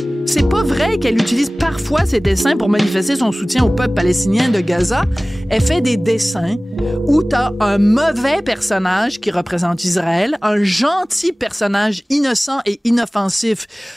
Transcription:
0.00 0.40 C#3 medium
0.00 0.39 B3 medium
0.00 0.40 D#4 medium
0.00 0.36 F4 medium
0.00 0.39 G#4 medium
0.38 1.08 F#1 medium
0.38 1.45 F#3 medium
0.38 1.45 C#4 medium
0.38 1.46 F4 medium
0.38 1.46 A#4 medium
0.38 kick medium
0.38 closed hi-hat medium
0.79 closed hi-hat medium
1.19 snare loud
1.19 closed hi-hat medium
1.59 1.99 G#1 medium
1.59 closed hi-hat medium
1.98 2.34 F#1 medium
1.98 kick medium
1.98 closed hi-hat medium
2.25 kick medium
2.38 3.15 F#3 medium
2.38 3.16 C#4 medium
2.38 3.16 F4 medium
2.38 3.17 G#4 medium
2.38 closed hi-hat medium
2.79 snare loud
2.79 closed hi-hat medium
3.19 closed hi-hat medium
3.58 4.28 A1 medium
3.58 4.65 A2 medium
3.58 4.65 F#3 medium
3.58 4.66 C#4 medium
3.58 3.68 A#4 medium
3.58 kick medium
3.58 closed hi-hat medium
3.68 4.70 B4 medium
4.00 closed hi-hat medium
4.39 snare loud
4.39 closed hi-hat medium
4.79 5.13 G#1 medium
4.79 closed hi-hat medium
5.03 kick medium
5.18 5.53 F#1 medium
5.18 closed hi-hat medium
5.58 6.35 A2 medium
5.58 6.36 F#3 medium
5.58 6.37 C#4 medium
5.58 6.37 B4 medium
5.58 kick loud
5.58 closed hi-hat medium
6.73 10.49 G#3 medium
6.77 10.54 G#1 medium
6.77 10.53 F4 medium
6.77 10.56 A#4 medium
6.85 10.61 B4 medium

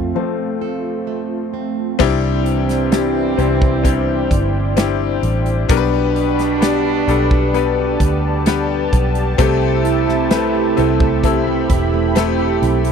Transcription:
0.00 0.12 F2 medium
0.00 2.00 F2 medium
0.00 0.14 F3 soft
0.00 0.14 A3 soft
0.00 1.96 A3 medium
0.00 0.15 C4 medium
0.00 1.53 C4 medium
0.00 1.96 C4 medium
0.00 1.96 F4 medium
0.00 0.60 A4 medium
0.00 1.04 F5 medium
0.15 0.58 F3 soft
0.15 2.10 F3 medium
0.15 0.58 A3 soft
0.15 0.58 C4 soft
0.61 2.09 A4 medium
1.07 2.09 A3 medium
1.54 2.59 C4 medium
1.99 3.35 C2 loud
1.99 5.19 G2 medium
1.99 3.34 C3 medium
1.99 5.19 E3 medium
1.99 2.87 G3 loud
1.99 2.87 C4 medium
1.99 5.19 C4 loud
1.99 2.88 D4 loud
1.99 5.66 E4 medium
1.99 2.88 E4 loud
1.99 2.88 G4 loud
1.99 5.66 C5 medium
1.99 5.66 D5 medium
1.99 5.66 G5 medium
1.99 kick loud
1.99 crash loud
2.46 closed hi-hat medium
2.69 snare soft
2.69 closed hi-hat medium
2.92 3.36 G3 medium
2.92 3.36 C4 medium
2.92 3.36 D4 medium
2.92 3.37 E4 medium
2.92 3.37 G4 loud
2.92 snare loud
2.92 closed hi-hat medium
3.37 4.27 C2 medium
3.37 3.82 G3 medium
3.37 3.82 C4 medium
3.37 3.82 D4 medium
3.37 3.83 E4 medium
3.37 3.83 G4 medium
3.37 closed hi-hat medium
3.62 kick medium
3.83 4.72 G3 medium
3.83 4.72 C4 medium
3.83 4.72 D4 medium
3.83 4.72 E4 medium
3.83 4.73 G4 medium
3.83 kick medium
3.83 closed hi-hat medium
4.31 5.19 G1 medium
4.31 kick medium
4.31 closed hi-hat medium
4.76 5.64 G3 medium
4.76 5.65 C4 medium
4.76 5.65 D4 medium
4.76 5.65 E4 medium
4.76 5.65 G4 loud
4.76 snare loud
4.76 closed hi-hat loud
5.23 5.66 A1 loud
5.23 closed hi-hat medium
5.46 closed hi-hat medium
5.69 7.04 B1 loud
5.69 8.89 B2 medium
5.69 7.04 B2 medium
5.69 6.57 G3 loud
5.69 8.88 G3 medium
5.69 6.57 B3 loud
5.69 8.89 D4 loud
5.69 6.57 D4 loud
5.69 12.91 G4 medium
5.69 6.57 G4 loud
5.69 5.76 A#4 loud
5.69 9.35 B4 medium
5.69 9.35 D5 medium
5.69 7.52 B5 medium
5.69 kick loud
5.69 closed hi-hat medium
5.77 6.61 B4 loud
6.16 closed hi-hat medium
6.39 snare soft
6.39 closed hi-hat medium
6.61 7.05 G3 medium
6.61 7.05 B3 medium
6.61 7.06 D4 medium
6.61 7.06 G4 medium
6.61 7.06 D5 loud
6.61 snare loud
6.61 closed hi-hat medium
7.07 7.96 B1 medium
7.07 7.52 G3 medium
7.07 7.52 B3 medium
7.07 7.52 D4 medium
7.07 7.52 G4 medium
7.07 7.52 A4 medium
7.07 closed hi-hat medium
7.31 kick loud
7.53 8.42 G3 medium
7.53 8.42 B3 medium
7.53 8.42 D4 medium
7.53 8.42 G4 medium
7.53 8.42 B4 medium
7.53 11.19 A5 medium
7.53 closed hi-hat medium
8.00 8.89 D2 medium
8.00 kick medium
8.00 closed hi-hat medium
8.46 9.34 G3 medium
8.46 9.34 B3 medium
8.46 9.34 D4 medium
8.46 9.35 G4 medium
8.46 9.35 B4 loud
8.46 snare loud
8.46 closed hi-hat loud
8.93 9.36 B1 loud
8.93 kick loud
8.93 closed hi-hat medium
9.15 closed hi-hat medium
9.38 10.73 C2 loud
9.38 11.23 C3 medium
9.38 10.73 C3 medium
9.38 12.58 C3 loud
9.38 10.26 A3 loud
9.38 12.58 A3 medium
9.38 10.26 C4 loud
9.38 12.91 C4 medium
9.38 10.27 E4 loud
9.38 12.58 E4 loud
9.38 10.54 G4 medium
9.38 10.27 G4 loud
9.38 10.27 A4 loud
9.38 12.91 E5 medium
9.38 kick loud
9.38 closed hi-hat medium
9.61 10.06 A3 medium
9.85 10.30 E4 medium
9.85 closed hi-hat medium
10.07 11.00 A3 medium
10.07 snare soft
10.30 10.75 A3 medium
10.30 10.75 C4 medium
10.30 10.75 E4 medium
10.30 10.77 E4 medium
10.30 10.75 G4 medium
10.30 10.75 B4 loud
10.30 snare loud
10.30 closed hi-hat medium
10.55 11.24 G4 medium
10.77 11.66 C2 medium
10.77 11.21 A3 medium
10.77 11.21 C4 medium
10.77 11.21 E4 medium
10.77 11.69 E4 medium
10.77 11.22 G4 medium
10.77 11.22 A4 medium
10.77 closed hi-hat medium
11.00 11.46 A3 medium
11.00 kick loud
11.23 12.11 A3 medium
11.23 12.11 C4 medium
11.23 12.11 E4 medium
11.23 12.39 G4 medium
11.23 12.12 G4 medium
11.23 12.12 A4 medium
11.23 12.91 B5 medium
11.23 kick medium
11.23 closed hi-hat medium
11.47 11.93 A3 medium
11.70 12.58 E1 medium
11.70 12.15 E4 medium
11.70 kick medium
11.70 closed hi-hat medium
11.94 12.84 A3 medium
12.15 12.91 A3 medium
12.15 12.91 C4 medium
12.15 12.91 E4 medium
12.15 12.61 E4 medium
12.15 12.91 G4 medium
12.15 12.91 A4 loud
12.15 snare loud
12.15 closed hi-hat loud
12.39 12.91 G4 medium
12.62 12.91 B1 loud
12.62 12.91 E4 medium
12.62 closed hi-hat medium
12.85 12.91 A3 medium
12.85 closed hi-hat medium

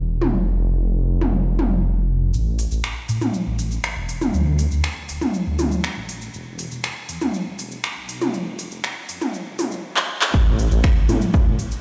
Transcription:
0.00 0.31 E1 medium
0.21 mid tom medium
0.34 2.31 F1 medium
1.21 mid tom medium
1.59 mid tom medium
2.34 2.66 A1 medium
2.34 shaker medium
2.59 open hi-hat loud
2.59 shaker medium
2.71 2.81 A1 medium
2.71 shaker medium
2.84 finger snap loud
2.84 shaker medium
3.09 3.18 A2 loud
3.09 open hi-hat loud
3.09 shaker medium
3.21 mid tom medium
3.21 shaker medium
3.34 shaker medium
3.47 3.79 A1 medium
3.59 open hi-hat medium
3.59 shaker medium
3.71 shaker medium
3.84 finger snap loud
3.84 shaker medium
3.96 4.29 E1 medium
4.09 open hi-hat loud
4.09 shaker medium
4.21 mid tom medium
4.21 shaker medium
4.34 4.66 D2 medium
4.34 shaker medium
4.59 open hi-hat loud
4.59 shaker medium
4.71 4.81 D2 medium
4.71 shaker medium
4.84 finger snap loud
4.84 shaker medium
5.09 5.18 D1 loud
5.09 open hi-hat loud
5.09 shaker medium
5.21 mid tom medium
5.21 shaker medium
5.34 shaker medium
5.46 5.79 D2 medium
5.59 open hi-hat loud
5.59 mid tom medium
5.59 shaker medium
5.71 shaker medium
5.84 finger snap loud
5.84 shaker medium
5.96 6.29 A1 medium
6.09 open hi-hat loud
6.09 shaker medium
6.21 shaker medium
6.34 6.66 E1 loud
6.34 shaker medium
6.59 open hi-hat loud
6.59 shaker medium
6.71 6.81 E1 medium
6.71 shaker medium
6.84 finger snap loud
6.84 shaker medium
7.09 7.18 E2 loud
7.09 open hi-hat loud
7.09 shaker medium
7.21 mid tom medium
7.21 shaker medium
7.34 shaker medium
7.46 7.79 E1 loud
7.59 open hi-hat loud
7.59 shaker medium
7.71 shaker medium
7.84 finger snap loud
7.84 shaker medium
7.96 8.29 B1 medium
8.09 open hi-hat loud
8.09 shaker medium
8.21 mid tom medium
8.21 shaker medium
8.34 8.66 F1 loud
8.34 shaker medium
8.59 open hi-hat loud
8.59 shaker medium
8.71 8.81 F1 medium
8.71 shaker medium
8.84 finger snap loud
8.84 shaker medium
9.09 9.18 F2 loud
9.09 open hi-hat loud
9.09 shaker medium
9.21 mid tom medium
9.21 shaker medium
9.34 shaker medium
9.46 9.79 F1 loud
9.59 open hi-hat loud
9.59 mid tom loud
9.59 shaker medium
9.71 shaker medium
9.96 clap medium
10.22 clap loud
10.34 10.66 A1 loud
10.34 kick loud
10.34 shaker medium
10.59 open hi-hat loud
10.59 shaker medium
10.71 10.81 A1 medium
10.71 shaker medium
10.84 finger snap loud
10.84 kick loud
10.84 shaker medium
11.09 11.18 A2 loud
11.09 open hi-hat medium
11.09 mid tom medium
11.09 shaker medium
11.22 shaker medium
11.34 kick loud
11.34 shaker medium
11.47 11.56 A1 medium
11.59 open hi-hat loud
11.59 shaker medium
11.72 shaker medium

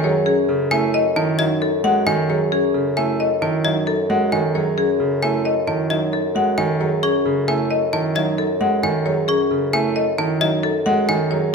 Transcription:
0.00 11.55 F#2 medium
0.00 0.10 D#3 medium
0.00 0.33 F#3 medium
0.00 0.33 G#4 loud
0.00 0.10 A4 loud
0.00 0.10 G#5 loud
0.04 0.33 C#5 medium
0.26 0.55 C#4 medium
0.26 0.55 G#4 medium
0.49 0.78 C#3 medium
0.49 0.78 A4 medium
0.71 1.01 A3 medium
0.71 1.01 E4 loud
0.71 1.01 E5 medium
0.71 1.01 G#5 loud
0.94 1.23 A4 medium
0.94 1.23 D#5 loud
1.16 1.46 D#3 medium
1.16 1.46 E4 medium
1.16 1.46 A5 medium
1.39 1.68 F#3 medium
1.39 1.68 D#4 loud
1.39 1.68 D#5 loud
1.39 1.68 E5 medium
1.62 1.91 A4 medium
1.62 1.91 A4 loud
1.84 2.13 G#3 loud
1.84 2.13 F#4 medium
1.84 2.13 F#5 loud
2.07 2.36 D#3 medium
2.07 2.36 A4 medium
2.07 2.36 G#5 loud
2.29 2.59 F#3 medium
2.29 2.58 G#4 loud
2.29 2.59 C#5 medium
2.52 2.81 C#4 medium
2.52 2.81 G#4 loud
2.74 3.04 C#3 medium
2.74 3.04 A4 medium
2.97 3.26 A3 medium
2.97 3.26 E4 loud
2.97 3.26 E5 medium
2.97 3.26 G#5 medium
3.19 3.49 A4 medium
3.19 3.49 D#5 loud
3.42 3.71 D#3 medium
3.42 3.71 E4 medium
3.42 3.71 A5 medium
3.64 3.94 F#3 medium
3.64 3.94 D#4 medium
3.64 3.94 D#5 medium
3.64 3.94 E5 medium
3.87 4.16 A4 medium
4.10 4.39 G#3 medium
4.10 4.39 F#4 medium
4.10 4.39 F#5 medium
4.32 4.62 D#3 medium
4.32 4.61 A4 medium
4.32 4.62 G#5 medium
4.55 4.84 F#3 medium
4.55 4.84 G#4 medium
4.55 4.84 C#5 medium
4.77 5.07 C#4 medium
4.77 5.07 G#4 medium
5.00 5.29 C#3 medium
5.00 5.29 A4 medium
5.22 5.52 A3 medium
5.22 5.52 E4 loud
5.22 5.52 E5 medium
5.22 5.52 G#5 medium
5.45 5.74 A4 medium
5.45 5.74 D#5 medium
5.67 5.97 D#3 medium
5.67 5.97 E4 medium
5.67 5.97 A5 medium
5.90 6.20 F#3 medium
5.90 6.19 D#4 medium
5.90 6.19 D#5 medium
5.90 6.20 E5 medium
6.12 6.42 A4 medium
6.35 6.65 G#3 medium
6.35 6.65 F#4 medium
6.35 6.65 F#5 medium
6.58 6.87 D#3 medium
6.58 6.87 A4 medium
6.58 6.87 G#5 medium
6.80 7.10 F#3 medium
6.80 7.10 G#4 medium
6.80 7.10 C#5 medium
7.03 7.32 C#4 medium
7.03 7.32 G#4 loud
7.03 7.32 C#6 medium
7.26 7.55 C#3 medium
7.26 7.55 A4 medium
7.48 7.77 A3 medium
7.48 7.77 E4 medium
7.48 7.77 E5 medium
7.48 7.77 G#5 medium
7.71 8.00 A4 medium
7.71 8.00 D#5 loud
7.93 8.22 D#3 medium
7.93 8.22 E4 medium
7.93 8.22 A5 medium
8.15 8.45 F#3 medium
8.15 8.45 D#4 medium
8.15 8.45 D#5 medium
8.15 8.45 E5 medium
8.38 8.67 A4 medium
8.38 8.68 A4 medium
8.61 8.90 G#3 medium
8.61 8.90 F#4 medium
8.61 8.90 F#5 medium
8.83 9.13 D#3 medium
8.83 9.13 A4 medium
8.83 9.13 G#5 medium
9.06 9.35 F#3 medium
9.06 9.35 G#4 loud
9.06 9.35 C#5 medium
9.28 9.58 C#4 medium
9.28 9.58 G#4 medium
9.28 9.58 C#6 medium
9.51 9.80 C#3 medium
9.51 9.80 A4 medium
9.73 10.03 A3 medium
9.73 10.03 E4 loud
9.73 10.03 E5 medium
9.73 10.03 G#5 loud
9.96 10.25 A4 medium
9.96 10.25 D#5 medium
10.18 10.48 D#3 medium
10.18 10.48 E4 medium
10.18 10.48 A5 medium
10.41 10.70 F#3 medium
10.41 10.70 D#4 medium
10.41 10.70 D#5 loud
10.41 10.70 E5 medium
10.63 10.93 A4 loud
10.63 10.93 A4 medium
10.86 11.16 G#3 loud
10.86 11.16 F#4 medium
10.86 11.15 F#5 loud
11.09 11.38 D#3 medium
11.09 11.38 A4 medium
11.09 11.38 G#5 medium
11.31 11.55 F#3 medium
11.31 11.55 G#4 medium
11.31 11.55 C#5 medium

